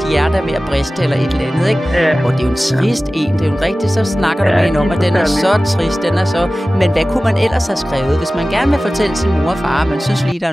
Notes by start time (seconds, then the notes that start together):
Already playing: F3 A#3 D#4 G4 D#5
0.01 D#1
0.15 D#2
0.44 D#1
0.72 C2 E3 C4 D4 D5
1.00 C3
1.14 C3
1.28 C2
1.57 C3
1.85 C2
2.13 C3
2.27 C3
2.42 C2
2.70 C3
2.98 G1 G3 A#3 D4 A4 D5
3.27 G2
3.41 G2
3.55 G1
3.83 G2
4.12 G1
4.40 G2
4.54 G2
4.68 G1
4.97 G2
5.25 G1
5.53 G2
5.67 G2
5.81 G1
6.10 G2
6.38 G1
6.66 G2
6.81 G2
6.95 G1
7.23 G2
7.51 D#2 F3 D#4 G4 D#5
7.79 D#1
7.94 D#1
8.08 D#2
8.36 D#1
8.65 D#2
8.93 D#1
9.07 D#1
9.21 D#2
9.49 D#1
9.78 C2 E3 C4 D4 D5
10.06 C3
10.20 C3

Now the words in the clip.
hjerte er ved at briste eller et eller andet. Ikke? Ja. Og det er jo en trist en. Det er jo en rigtig, så snakker du Ja, med hende de om, at den er så trist. Den er så... Men hvad kunne man ellers have skrevet? Hvis man gerne vil fortælle sin mor og far, at man synes lige, der er